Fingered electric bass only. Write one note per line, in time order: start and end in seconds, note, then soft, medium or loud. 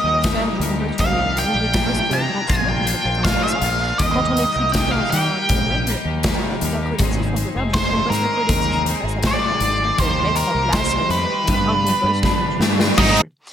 0.04 0.34 D#2 medium
0.59 0.90 D2 loud
0.98 1.43 C2 medium
1.54 1.98 A#1 medium
2.10 2.26 C3 medium
2.49 2.93 A#1 medium
3.05 3.34 A#1 medium
3.61 3.91 A#1 loud
4.00 4.43 D#2 medium
4.56 4.99 C2 medium
5.12 5.27 D#3 medium
5.50 5.93 A#1 medium
6.05 6.34 D#2 medium
6.62 6.91 D#2 medium
6.98 7.43 G#1 medium
7.56 7.99 F1 medium
8.10 8.25 G#2 medium
8.49 8.93 D#2 medium
9.03 9.33 G#1 medium
9.60 9.90 G#1 medium
9.98 10.42 D#2 medium
10.54 10.98 C2 medium
11.09 11.24 F2 medium
11.48 11.91 G2 medium
12.03 12.33 G2 medium
12.59 12.89 G2 loud
12.97 13.22 G#2 loud